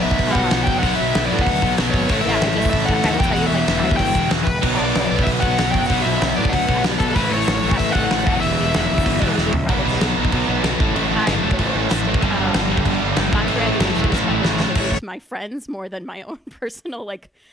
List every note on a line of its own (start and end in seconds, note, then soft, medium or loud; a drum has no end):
0.00 0.34 B2 medium
0.00 0.81 B2 loud
0.00 0.35 F#3 medium
0.00 0.82 F#3 loud
0.00 0.33 B3 loud
0.00 0.83 B3 loud
0.00 0.50 B3 medium
0.00 0.32 E5 loud
0.05 0.15 B1 medium
0.05 0.49 B2 medium
0.05 0.51 F#3 medium
0.11 kick medium
0.19 0.30 B1 medium
0.19 kick loud
0.19 open hi-hat medium
0.32 0.46 B1 medium
0.32 0.50 F#3 medium
0.32 0.50 B3 medium
0.32 0.63 F#5 loud
0.32 kick medium
0.38 0.48 B2 medium
0.51 0.62 B1 loud
0.51 0.81 B2 medium
0.51 0.83 F#3 medium
0.51 0.83 B3 medium
0.51 snare loud
0.51 open hi-hat medium
0.64 0.78 F#1 medium
0.64 0.78 G5 loud
0.64 kick loud
0.79 1.29 B2 loud
0.79 0.95 F#5 loud
0.83 0.94 B1 loud
0.83 1.30 F#3 loud
0.83 1.29 B3 loud
0.83 kick loud
0.83 open hi-hat medium
0.95 1.30 E5 loud
1.00 1.11 B1 medium
1.15 1.26 B1 loud
1.15 snare loud
1.15 open hi-hat medium
1.25 1.42 D5 loud
1.30 1.42 A2 medium
1.30 1.76 B2 medium
1.30 1.78 F#3 medium
1.30 1.77 B3 medium
1.39 1.73 F#5 loud
1.39 kick medium
1.46 1.57 D2 loud
1.46 kick loud
1.46 open hi-hat medium
1.62 1.73 B1 loud
1.62 1.77 B2 medium
1.62 1.78 F#3 medium
1.62 1.77 B3 medium
1.62 kick medium
1.77 1.90 B1 medium
1.77 2.08 B2 medium
1.77 2.10 F#3 medium
1.77 snare loud
1.77 open hi-hat medium
1.81 2.10 B3 medium
1.91 2.04 G#1 loud
1.91 2.25 C#5 loud
1.91 kick medium
2.09 2.21 A1 loud
2.09 2.56 A2 medium
2.09 2.57 E3 loud
2.09 kick loud
2.09 open hi-hat medium
2.13 2.55 A3 loud
2.21 2.69 E5 loud
2.26 2.37 A1 loud
2.41 2.52 A1 loud
2.41 snare loud
2.41 open hi-hat medium
2.56 2.67 A1 medium
2.56 3.03 A2 medium
2.56 3.04 E3 medium
2.56 3.03 A3 loud
2.65 kick medium
2.70 2.84 A1 loud
2.70 2.85 E5 loud
2.70 kick loud
2.70 open hi-hat medium
2.86 3.00 A1 medium
2.86 3.04 A3 medium
2.86 3.19 F#5 loud
2.86 kick loud
2.90 3.02 A2 medium
2.90 3.04 E3 medium
3.03 3.15 D#2 loud
3.03 3.19 A2 medium
3.03 3.20 E3 medium
3.03 snare loud
3.03 open hi-hat medium
3.08 3.21 A3 medium
3.19 3.31 E1 medium
3.19 3.65 E2 medium
3.19 3.68 B2 loud
3.19 3.32 G5 loud
3.19 kick loud
3.23 3.69 E3 loud
3.32 3.47 E1 loud
3.32 3.46 F#5 loud
3.32 open hi-hat medium
3.47 3.78 E5 loud
3.51 3.62 E1 medium
3.67 3.79 E1 loud
3.67 4.14 E2 medium
3.67 4.15 B2 medium
3.67 4.13 E3 loud
3.67 snare loud
3.67 open hi-hat medium
3.80 3.94 D2 loud
3.80 3.96 E5 loud
3.91 kick medium
3.97 4.10 G1 medium
3.97 4.14 E2 medium
3.97 4.15 B2 medium
3.97 4.28 G5 loud
3.97 kick loud
3.97 open hi-hat medium
4.01 4.14 E3 medium
4.14 4.26 E1 medium
4.14 4.48 E2 medium
4.14 4.47 B2 medium
4.14 4.46 E3 medium
4.14 kick medium
4.31 4.42 E1 medium
4.31 snare loud
4.31 open hi-hat medium
4.44 4.58 E1 medium
4.44 4.78 B4 medium
4.44 kick loud
4.61 4.74 B1 loud
4.61 5.14 B2 medium
4.61 5.12 F#3 medium
4.61 5.10 B3 loud
4.61 kick loud
4.61 crash loud
4.77 4.91 B1 loud
4.77 5.23 D5 loud
4.95 5.06 B1 loud
4.95 snare loud
4.95 open hi-hat medium
5.11 5.22 B1 medium
5.11 5.56 B2 medium
5.11 5.58 F#3 medium
5.11 5.57 B3 loud
5.19 kick medium
5.23 5.38 B1 medium
5.23 5.28 E5 loud
5.23 kick loud
5.23 open hi-hat medium
5.40 5.54 B1 loud
5.40 5.58 F#3 medium
5.40 5.57 B3 medium
5.40 5.71 F#5 loud
5.40 kick medium
5.44 5.56 B2 medium
5.58 5.70 B1 medium
5.58 5.89 B2 medium
5.58 5.90 F#3 medium
5.58 5.90 B3 medium
5.58 snare loud
5.58 open hi-hat medium
5.71 5.85 F#1 medium
5.71 5.86 G5 loud
5.71 kick loud
5.87 6.01 B1 loud
5.87 6.36 B2 loud
5.87 6.03 F#5 loud
5.87 kick medium
5.87 open hi-hat medium
5.92 6.38 F#3 medium
5.92 6.36 B3 medium
6.02 6.16 B1 medium
6.02 6.33 E5 loud
6.22 6.32 B1 loud
6.22 snare loud
6.22 open hi-hat medium
6.36 6.49 A2 medium
6.36 6.84 B3 loud
6.36 6.53 D5 loud
6.40 6.84 B2 medium
6.40 6.85 F#3 medium
6.45 kick medium
6.49 6.64 D2 medium
6.49 6.81 F#5 loud
6.49 kick loud
6.49 open hi-hat medium
6.68 6.80 B1 medium
6.68 6.82 B2 medium
6.68 6.84 F#3 medium
6.68 6.83 B3 loud
6.68 kick loud
6.84 6.95 B1 loud
6.84 7.15 B2 medium
6.84 7.17 F#3 medium
6.84 snare loud
6.84 open hi-hat medium
6.89 7.18 B3 loud
6.98 7.11 B1 loud
6.98 7.16 A4 medium
6.98 kick loud
7.15 7.27 A1 loud
7.15 7.62 A2 loud
7.15 7.64 E3 medium
7.15 7.31 B4 medium
7.15 kick loud
7.15 open hi-hat medium
7.20 7.62 A3 loud
7.29 7.42 A1 loud
7.29 7.80 C#5 loud
7.47 7.59 A1 loud
7.47 snare loud
7.47 open hi-hat medium
7.63 7.75 A1 loud
7.63 8.10 A2 medium
7.63 8.11 E3 medium
7.63 8.10 A3 medium
7.71 kick medium
7.78 7.90 A1 medium
7.78 7.92 E5 loud
7.78 kick medium
7.78 open hi-hat medium
7.92 8.06 A1 loud
7.92 8.10 A3 medium
7.92 8.43 F#5 loud
7.92 kick loud
7.96 8.09 A2 medium
7.96 8.10 E3 medium
8.11 8.23 A1 loud
8.11 8.26 A2 medium
8.11 8.27 E3 medium
8.11 snare loud
8.11 open hi-hat medium
8.15 8.28 A3 medium
8.27 8.38 E1 medium
8.27 8.72 E2 loud
8.27 8.74 B2 loud
8.27 kick loud
8.31 8.76 E3 loud
8.40 8.54 E1 loud
8.40 9.32 E5 medium
8.40 open hi-hat medium
8.60 8.71 E1 medium
8.74 8.86 E1 loud
8.74 9.21 E2 medium
8.74 9.22 B2 medium
8.74 snare loud
8.74 open hi-hat medium
8.78 9.20 E3 medium
8.93 9.03 D2 loud
8.98 kick medium
9.05 9.17 G1 medium
9.05 9.20 E2 medium
9.05 9.21 B2 medium
9.05 9.20 E3 medium
9.05 kick loud
9.05 open hi-hat medium
9.21 9.33 E1 medium
9.21 9.54 E2 medium
9.21 9.53 B2 medium
9.21 9.52 E3 medium
9.21 kick loud
9.38 9.49 E1 loud
9.38 snare medium
9.53 9.64 C#2 loud
9.53 floor tom loud
9.69 9.79 B1 loud
9.69 9.85 B2 loud
9.69 9.84 F#3 medium
9.69 9.84 B3 medium
9.69 kick loud
9.69 crash medium
9.85 9.96 B1 loud
9.85 10.00 B2 medium
9.85 10.00 F#3 medium
9.85 10.01 B3 loud
10.01 10.12 B1 medium
10.01 10.16 B2 medium
10.01 10.16 F#3 loud
10.01 10.15 B3 loud
10.01 snare loud
10.01 crash medium
10.16 10.28 B1 medium
10.16 10.30 B2 medium
10.16 10.31 F#3 medium
10.16 10.32 B3 medium
10.25 kick medium
10.31 10.43 B1 medium
10.31 10.48 B2 loud
10.31 10.47 F#3 loud
10.31 10.46 B3 loud
10.31 kick loud
10.31 crash medium
10.47 10.59 B1 medium
10.47 10.61 B2 medium
10.47 10.62 F#3 medium
10.47 10.63 B3 medium
10.63 10.74 B1 medium
10.63 10.78 B2 medium
10.63 10.79 F#3 medium
10.63 10.79 B3 medium
10.63 snare loud
10.63 crash medium
10.79 10.91 A1 loud
10.79 10.95 A2 loud
10.79 10.95 E3 loud
10.79 10.94 A3 loud
10.79 kick loud
10.94 11.16 A1 loud
10.94 11.10 A2 medium
10.94 11.11 E3 medium
10.94 11.11 A3 loud
10.94 crash medium
11.11 11.27 A2 loud
11.11 11.26 E3 medium
11.11 11.26 A3 loud
11.27 11.38 G1 loud
11.27 11.42 A2 medium
11.27 11.43 E3 loud
11.27 11.43 A3 loud
11.27 snare loud
11.27 crash medium
11.43 11.54 E1 medium
11.43 11.60 A2 loud
11.43 11.59 E3 medium
11.43 11.58 A3 loud
11.51 kick medium
11.59 11.69 A1 medium
11.59 11.74 A2 loud
11.59 11.74 E3 loud
11.59 11.75 A3 loud
11.59 kick loud
11.59 crash medium
11.75 11.86 A1 medium
11.75 11.91 A2 medium
11.75 11.90 E3 medium
11.75 11.90 A3 loud
11.91 12.12 A1 loud
11.91 12.06 A2 medium
11.91 12.06 E3 medium
11.91 12.07 A3 loud
11.91 snare loud
11.91 crash medium
12.07 12.22 A2 medium
12.07 12.22 E3 medium
12.07 12.22 A3 loud
12.14 kick medium
12.22 12.33 G1 loud
12.22 12.37 G2 loud
12.22 12.37 D3 loud
12.22 12.36 G3 loud
12.22 kick loud
12.22 crash medium
12.37 12.48 G1 loud
12.37 12.52 G2 medium
12.37 12.53 D3 medium
12.37 12.53 G3 loud
12.54 12.65 G1 loud
12.54 12.71 G2 medium
12.54 12.70 D3 loud
12.54 12.69 G3 loud
12.54 snare loud
12.54 crash medium
12.69 12.79 G1 medium
12.69 12.84 G2 medium
12.69 12.85 D3 medium
12.69 12.85 G3 medium
12.77 kick medium
12.85 12.96 G1 medium
12.85 13.01 G2 loud
12.85 13.00 D3 loud
12.85 12.99 G3 loud
12.85 kick loud
12.85 crash medium
13.01 13.12 G1 loud
13.01 13.16 G2 medium
13.01 13.17 D3 medium
13.01 13.17 G3 medium
13.16 13.28 G1 loud
13.16 13.32 G2 medium
13.16 13.33 D3 medium
13.16 13.33 G3 loud
13.16 snare loud
13.16 crash medium
13.32 13.43 A1 medium
13.32 13.49 A2 loud
13.32 13.48 E3 loud
13.32 13.47 A3 loud
13.32 kick loud
13.48 13.70 A1 loud
13.48 13.64 A2 medium
13.48 13.64 E3 medium
13.48 13.65 A3 loud
13.48 crash medium
13.65 13.80 A2 medium
13.65 13.80 E3 loud
13.65 13.79 A3 loud
13.80 13.91 G1 loud
13.80 13.94 A2 medium
13.80 13.95 E3 medium
13.80 13.95 A3 loud
13.80 snare loud
13.80 crash medium
13.95 14.07 E1 medium
13.95 14.12 A2 medium
13.95 14.11 E3 medium
13.95 14.11 A3 loud
14.04 kick medium
14.12 14.23 A1 medium
14.12 14.26 A2 medium
14.12 14.27 E3 loud
14.12 14.27 A3 loud
14.12 kick loud
14.12 snare medium
14.27 14.39 A1 medium
14.27 14.43 A2 medium
14.27 14.42 E3 medium
14.27 14.42 A3 medium
14.43 14.64 A1 medium
14.43 14.58 A2 medium
14.43 14.59 E3 medium
14.43 14.59 A3 loud
14.43 snare medium
14.59 14.74 A2 medium
14.59 14.75 E3 medium
14.59 14.75 A3 medium
14.59 snare loud
14.75 14.95 A1 medium
14.75 14.90 A2 medium
14.75 14.91 E3 medium
14.75 14.91 A3 loud
14.75 kick loud
14.75 crash loud
14.75 crash medium
14.80 14.93 C#5 medium
14.91 15.00 A2 medium
14.91 15.00 E3 medium
14.91 15.00 C#5 medium
14.91 kick medium